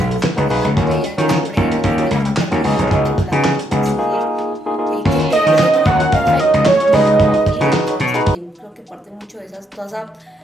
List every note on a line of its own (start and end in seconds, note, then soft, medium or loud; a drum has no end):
0.00 0.16 B1 loud
0.11 muted clean electric guitar stroke soft
0.11 closed hi-hat soft
0.23 muted clean electric guitar stroke soft
0.23 snare loud
0.23 clap medium
0.37 0.46 C#2 medium
0.37 0.45 D#4 medium
0.37 0.45 F#4 medium
0.37 0.45 G#4 medium
0.37 0.45 B4 medium
0.37 muted clean electric guitar stroke soft
0.37 closed hi-hat soft
0.50 0.60 B1 medium
0.50 0.67 D#4 medium
0.50 0.67 F#4 medium
0.50 0.67 G#4 medium
0.50 0.68 B4 loud
0.50 open hi-hat medium
0.64 0.73 C#2 medium
0.64 muted clean electric guitar stroke soft
0.64 closed hi-hat medium
0.76 0.96 D#2 loud
0.76 1.01 F#3 medium
0.76 1.02 C#4 medium
0.76 1.02 F4 medium
0.76 1.02 F#4 medium
0.76 1.02 A#4 medium
0.76 kick loud
0.76 closed hi-hat medium
0.91 closed hi-hat soft
1.03 muted clean electric guitar stroke soft
1.03 closed hi-hat medium
1.17 1.37 D#3 loud
1.17 1.30 F#3 soft
1.17 1.42 C#4 medium
1.17 1.29 C#4 medium
1.17 1.29 F4 medium
1.17 1.43 F4 medium
1.17 1.43 F#4 medium
1.17 1.43 A#4 medium
1.17 closed hi-hat medium
1.30 snare loud
1.30 clap medium
1.44 muted clean electric guitar stroke soft
1.44 closed hi-hat medium
1.56 1.76 D#2 loud
1.56 1.73 F#3 medium
1.56 2.15 C#4 medium
1.56 1.71 C#4 medium
1.56 2.15 F4 medium
1.56 1.70 F4 loud
1.56 2.16 F#4 medium
1.56 2.16 A#4 medium
1.56 kick loud
1.56 closed hi-hat medium
1.71 muted clean electric guitar stroke soft
1.71 closed hi-hat medium
1.84 2.03 D#2 loud
1.84 muted clean electric guitar stroke soft
1.84 kick loud
1.84 closed hi-hat loud
1.98 2.10 F#3 medium
1.98 2.10 C#4 medium
1.98 2.10 F4 loud
1.98 closed hi-hat medium
2.11 2.30 C#2 medium
2.11 muted clean electric guitar stroke soft
2.11 closed hi-hat medium
2.25 muted clean electric guitar stroke soft
2.25 closed hi-hat soft
2.37 muted clean electric guitar stroke soft
2.37 snare loud
2.37 clap medium
2.51 2.61 D#2 medium
2.51 2.59 C#4 medium
2.51 2.59 F4 medium
2.51 2.60 F#4 medium
2.51 2.60 A#4 medium
2.51 closed hi-hat soft
2.64 2.74 C#2 medium
2.64 3.18 B3 medium
2.64 3.18 D#4 medium
2.64 3.18 F#4 medium
2.64 3.18 G#4 loud
2.64 open hi-hat medium
2.79 2.91 B1 medium
2.79 muted clean electric guitar stroke medium
2.79 closed hi-hat medium
2.91 3.10 C#2 loud
2.91 3.16 D#4 medium
2.91 3.16 F#4 medium
2.91 3.16 B4 medium
2.91 kick loud
2.91 closed hi-hat medium
3.05 closed hi-hat soft
3.18 muted clean electric guitar stroke soft
3.18 kick medium
3.18 closed hi-hat medium
3.32 3.51 C#3 medium
3.32 3.57 B3 medium
3.32 3.57 D#4 medium
3.32 3.44 D#4 medium
3.32 3.57 F#4 medium
3.32 3.44 F#4 medium
3.32 3.57 G#4 medium
3.32 3.43 B4 medium
3.32 closed hi-hat medium
3.44 snare loud
3.44 clap medium
3.59 muted clean electric guitar stroke soft
3.59 closed hi-hat medium
3.71 3.90 C#2 medium
3.71 3.98 B3 medium
3.71 3.97 D#4 medium
3.71 3.87 D#4 medium
3.71 3.98 F#4 medium
3.71 3.85 F#4 medium
3.71 3.98 G#4 medium
3.71 3.85 B4 medium
3.71 closed hi-hat medium
3.86 muted clean electric guitar stroke medium
3.86 closed hi-hat medium
3.98 4.52 A#3 medium
3.98 4.52 D#4 medium
3.98 4.52 F4 medium
3.98 4.52 G#4 medium
3.98 muted clean electric guitar stroke soft
4.12 4.24 D#4 medium
4.12 4.25 G#4 medium
4.12 4.25 A#4 medium
4.25 muted clean electric guitar stroke soft
4.39 muted clean electric guitar stroke soft
4.52 muted clean electric guitar stroke soft
4.66 4.74 A#3 medium
4.66 4.74 D#4 medium
4.66 4.74 F4 medium
4.66 4.74 G#4 loud
4.66 muted clean electric guitar stroke soft
4.78 4.96 A#3 medium
4.78 4.96 D#4 medium
4.78 4.96 F4 medium
4.78 4.96 G#4 medium
4.93 muted clean electric guitar stroke medium
5.05 5.24 D#2 loud
5.05 5.21 F#3 medium
5.05 5.30 C#4 medium
5.05 5.19 C#4 medium
5.05 5.30 F4 medium
5.05 5.18 F4 medium
5.05 5.31 F#4 medium
5.05 5.31 A#4 medium
5.05 kick loud
5.05 crash medium
5.20 muted clean electric guitar stroke soft
5.20 closed hi-hat soft
5.32 5.88 D#5 loud
5.32 muted clean electric guitar stroke soft
5.32 closed hi-hat medium
5.46 5.55 D#3 medium
5.46 5.58 F#3 soft
5.46 5.79 C#4 medium
5.46 5.58 C#4 medium
5.46 5.79 F4 medium
5.46 5.58 F#4 medium
5.46 5.79 F#4 medium
5.46 5.79 A#4 medium
5.46 closed hi-hat medium
5.58 muted clean electric guitar stroke soft
5.58 snare loud
5.58 clap medium
5.73 5.84 F#3 medium
5.73 5.85 C#4 medium
5.73 5.86 F#4 medium
5.73 closed hi-hat medium
5.86 6.05 D#2 medium
5.86 5.98 F#3 medium
5.86 5.99 C#4 medium
5.86 5.99 F#4 medium
5.86 6.15 F#5 loud
5.86 kick loud
5.86 closed hi-hat medium
6.00 6.66 C#4 medium
6.00 6.66 F4 medium
6.00 6.66 F#4 medium
6.00 6.66 A#4 medium
6.00 muted clean electric guitar stroke soft
6.00 closed hi-hat medium
6.12 6.42 F5 loud
6.12 muted clean electric guitar stroke soft
6.12 kick loud
6.12 closed hi-hat loud
6.27 6.36 D#2 medium
6.27 6.38 F#3 medium
6.27 6.38 C#4 medium
6.27 6.38 F4 medium
6.27 closed hi-hat medium
6.39 6.55 F#3 medium
6.39 6.53 C#4 medium
6.39 6.53 F#4 loud
6.39 6.69 D#5 medium
6.39 closed hi-hat medium
6.54 6.63 C#2 medium
6.54 muted clean electric guitar stroke medium
6.54 closed hi-hat medium
6.65 6.96 C#5 loud
6.65 muted clean electric guitar stroke soft
6.65 snare loud
6.65 clap medium
6.80 6.95 F#3 medium
6.80 6.93 C#4 medium
6.80 6.93 F4 medium
6.80 closed hi-hat medium
6.93 7.31 C#2 loud
6.93 7.46 D#4 medium
6.93 7.06 D#4 medium
6.93 7.46 F#4 medium
6.93 7.06 F#4 medium
6.93 7.47 G#4 medium
6.93 7.47 B4 medium
6.93 7.06 B4 medium
6.93 7.74 D#5 medium
6.93 open hi-hat medium
7.07 muted clean electric guitar stroke soft
7.07 closed hi-hat medium
7.20 7.36 D#4 medium
7.20 7.34 F#4 medium
7.20 7.33 B4 loud
7.20 kick loud
7.20 closed hi-hat medium
7.34 muted clean electric guitar stroke soft
7.34 closed hi-hat soft
7.46 muted clean electric guitar stroke soft
7.46 kick loud
7.46 closed hi-hat medium
7.60 7.70 C#3 medium
7.60 7.93 D#4 medium
7.60 7.72 D#4 medium
7.60 7.94 F#4 medium
7.60 7.72 F#4 medium
7.60 7.94 G#4 medium
7.60 7.94 B4 loud
7.60 7.72 C#5 medium
7.60 closed hi-hat medium
7.72 muted clean electric guitar stroke soft
7.72 snare loud
7.72 clap medium
7.87 7.99 D#4 medium
7.87 7.99 F#4 medium
7.87 8.00 C#5 loud
7.87 closed hi-hat medium
8.00 8.19 B2 loud
8.00 8.13 D#4 medium
8.00 8.13 F#4 medium
8.00 8.13 C#5 medium
8.00 closed hi-hat medium
8.14 8.35 D#4 medium
8.14 8.35 F#4 medium
8.14 8.35 G#4 medium
8.14 8.35 B4 loud
8.14 muted clean electric guitar stroke medium
8.14 closed hi-hat medium
8.26 muted clean electric guitar stroke soft
8.26 kick loud
8.26 closed hi-hat loud